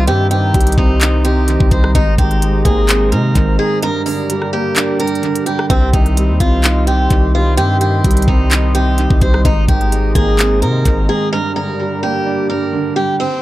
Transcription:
Already playing: grand piano C3 D#3 G3 C4 D#4, analog synth pad G4 C5 D#5
0.07 808-style bass G2, grand piano C3, steel-string acoustic guitar G4, analog synth pad A#5, closed hi-hat
0.31 grand piano D#3, steel-string acoustic guitar G4, closed hi-hat
0.54 808-style bass C2, grand piano G3, kick, closed hi-hat
0.61 closed hi-hat
0.67 closed hi-hat
0.72 closed hi-hat
0.78 808-style bass C2, grand piano C4, steel-string acoustic guitar D#4, kick
1.01 grand piano D#4, clap, closed hi-hat
1.25 grand piano C3, steel-string acoustic guitar G4, closed hi-hat
1.48 grand piano D#3, closed hi-hat
1.60 808-style bass C2, kick
1.71 808-style bass C2, grand piano G3, steel-string acoustic guitar C5, kick, closed hi-hat
1.84 cross-stick
1.95 808-style bass G#1, grand piano G#2, analog synth pad G#3, steel-string acoustic guitar D#4, kick, closed hi-hat
2.18 808-style bass G#1, grand piano D#3, steel-string acoustic guitar G4, kick, closed hi-hat
2.31 closed hi-hat
2.42 grand piano G#3, closed hi-hat
2.65 808-style bass G#1, grand piano A#3, steel-string acoustic guitar G#4, kick, closed hi-hat
2.89 grand piano C4, clap, closed hi-hat
3.12 grand piano G#2, 808-style bass C3, steel-string acoustic guitar A#4, closed hi-hat
3.34 808-style bass G#1, grand piano D#3, kick, closed hi-hat
3.59 grand piano G#3, steel-string acoustic guitar G#4
3.82 grand piano G2, analog synth pad G4 A#4 D5, steel-string acoustic guitar A#4, closed hi-hat
4.06 grand piano D3, steel-string acoustic guitar A#4, open hi-hat
4.29 grand piano G3, closed hi-hat
4.42 cross-stick
4.53 grand piano A#3, steel-string acoustic guitar G4
4.76 grand piano D4, clap, closed hi-hat
5.00 grand piano G2, steel-string acoustic guitar A#4, closed hi-hat
5.07 closed hi-hat
5.15 closed hi-hat
5.23 grand piano D3, closed hi-hat
5.35 closed hi-hat
5.46 grand piano G3, steel-string acoustic guitar G4, closed hi-hat
5.59 cross-stick
5.69 808-style bass C2, grand piano C3, steel-string acoustic guitar C4, analog synth pad G4 C5 D#5 C6, kick, closed hi-hat
5.93 808-style bass C2, grand piano D#3, steel-string acoustic guitar D#4, kick, closed hi-hat
6.06 closed hi-hat
6.17 grand piano G3, closed hi-hat
6.29 808-style bass D#2
6.40 808-style bass C2, grand piano C4, steel-string acoustic guitar F4, kick, closed hi-hat
6.64 grand piano D#4, clap, closed hi-hat
6.87 grand piano C3, steel-string acoustic guitar G4, closed hi-hat
7.10 808-style bass C2, grand piano D#3, kick, closed hi-hat
7.35 grand piano G3, steel-string acoustic guitar F4
7.57 808-style bass G2, grand piano C3, steel-string acoustic guitar G4, closed hi-hat
7.81 grand piano D#3, steel-string acoustic guitar G4, closed hi-hat
8.04 808-style bass C2, grand piano G3, kick, closed hi-hat
8.11 closed hi-hat
8.17 closed hi-hat
8.22 closed hi-hat
8.28 808-style bass C2, grand piano C4, steel-string acoustic guitar D#4, kick
8.51 grand piano D#4, clap, closed hi-hat
8.75 grand piano C3, steel-string acoustic guitar G4, closed hi-hat
8.98 grand piano D#3, closed hi-hat
9.10 808-style bass C2, kick
9.21 808-style bass C2, grand piano G3, steel-string acoustic guitar C5, kick, closed hi-hat
9.34 cross-stick
9.45 808-style bass G#1, grand piano G#2, analog synth pad G#3 A#5, steel-string acoustic guitar D#4, kick, closed hi-hat
9.68 808-style bass G#1, grand piano D#3, steel-string acoustic guitar G4, kick, closed hi-hat
9.81 closed hi-hat
9.91 grand piano G#3, closed hi-hat
10.15 808-style bass G#1, grand piano A#3, steel-string acoustic guitar G#4, kick, closed hi-hat
10.39 grand piano C4, clap, closed hi-hat
10.62 grand piano G#2, 808-style bass C3, steel-string acoustic guitar A#4, closed hi-hat
10.85 808-style bass G#1, grand piano D#3, kick, closed hi-hat
11.09 grand piano G#3, steel-string acoustic guitar G#4
11.32 grand piano G2, analog synth pad G4 A#4 D5, steel-string acoustic guitar A#4
11.56 grand piano D3, steel-string acoustic guitar A#4
11.80 grand piano G3
12.03 grand piano A#3, steel-string acoustic guitar G4
12.26 grand piano D4
12.50 grand piano G2, steel-string acoustic guitar A#4
12.73 grand piano D3
12.96 grand piano G3, steel-string acoustic guitar G4
13.20 analog synth pad C3 G3 D#4, steel-string acoustic guitar C4, downlifter

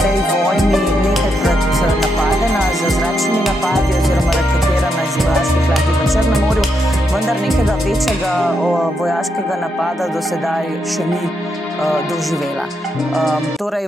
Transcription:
Already playing: sub bass F1, string section D#3 G#3 G5, synth keys F3 C4 G#4 D#5 G5, synth texture C6
0.00 low conga, shaker
0.15 closed hi-hat, shaker
0.22 grand piano F5
0.29 grand piano D#5, closed hi-hat, shaker
0.44 closed hi-hat
0.55 sub bass F1, synth keys F3 C4 G4, kick, low conga
0.59 synth keys D#4 G#4, shaker
0.73 grand piano D5, closed hi-hat, shaker
0.86 sub bass G#1, closed hi-hat, shaker
1.03 closed hi-hat
1.16 grand piano C5, finger snap, high conga, shaker
1.31 shaker
1.41 sub bass F1, synth keys F3 C4 G5, grand piano A#4, kick, closed hi-hat
1.45 synth keys G#3 D#5, string section F4, shaker
1.60 closed hi-hat, shaker
1.73 high conga, shaker
1.89 grand piano G#4, kick, shaker
2.02 finger snap, closed hi-hat, shaker
2.18 closed hi-hat
2.31 grand piano G4, low conga, shaker
2.47 closed hi-hat, shaker
2.60 sub bass G#1, closed hi-hat, shaker
2.76 closed hi-hat
2.85 synth keys F3 C4 G4, kick
2.90 synth keys G#3 D#5, shaker
3.04 closed hi-hat, shaker
3.18 closed hi-hat, shaker
3.34 closed hi-hat
3.46 sub bass F1, finger snap, high conga, shaker
3.62 shaker
3.72 sub bass C2, synth keys C3 C4 D#4, string section A#3 D#4, kick
3.76 grand piano G4, synth keys A#4 D5, closed hi-hat, shaker
3.91 closed hi-hat, shaker
4.04 high conga, shaker
4.20 kick, shaker
4.32 grand piano A#4, finger snap, closed hi-hat, shaker
4.48 closed hi-hat
4.62 grand piano D5, low conga, shaker
4.76 closed hi-hat, shaker
4.91 closed hi-hat, shaker
5.05 closed hi-hat
5.16 sub bass C2, synth keys C3 C4 D#4, kick, low conga, shaker
5.21 synth keys A#4 D5
5.34 grand piano D5, closed hi-hat, shaker
5.47 sub bass D#2, closed hi-hat, shaker
5.63 closed hi-hat
5.76 grand piano D#5, finger snap, high conga, shaker
5.94 shaker
6.02 sub bass C2, synth keys C3 C4 D#4, string section C4, kick
6.07 synth keys A#4 D#5, closed hi-hat, shaker
6.21 closed hi-hat, shaker
6.35 high conga, shaker
6.50 kick, closed hi-hat, shaker
6.64 finger snap, closed hi-hat, shaker
6.79 closed hi-hat
6.93 low conga, shaker
7.08 closed hi-hat, shaker
7.22 closed hi-hat, shaker
7.37 closed hi-hat
7.47 sub bass D#2, synth keys C3 C4 D#4, kick, shaker
7.52 synth keys A#4 D#5
7.66 kick, closed hi-hat, shaker
7.79 sub bass G1, closed hi-hat, shaker
7.94 sub bass G1, closed hi-hat, shaker
8.08 finger snap, kick, high conga, shaker
8.24 shaker
8.33 synth keys F3 C4 D#4, string section F3 G#3 D#4 G5, shaker
8.38 synth keys G4 G#4
8.53 low woodblock, shaker
8.65 shaker
8.82 shaker
8.95 shaker
9.25 shaker
9.38 low woodblock, shaker
9.53 shaker
9.82 shaker
9.98 shaker
10.10 shaker
10.25 low woodblock
10.39 shaker
10.55 shaker
10.67 string section F4, shaker
10.84 shaker
10.97 shaker
11.12 low woodblock, shaker
11.26 shaker
11.54 shaker
11.70 shaker
11.84 shaker
11.98 low woodblock
12.13 shaker
12.28 shaker
12.41 shaker
12.70 shaker
12.84 low woodblock, shaker
12.94 synth keys C3 C4 D4
12.99 string section D#3 C4 A#4 D5, synth keys D#4 A#4, shaker
13.14 shaker
13.27 shaker
13.43 shaker

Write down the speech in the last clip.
tej vojni nekajkrat napadena z zračnimi napadi oziroma raketirana iz vojaških ladij v Črnem morju, vendar nekega večjega uh, vojaškega napada do sedaj še ni uh, doživela. Um, torej,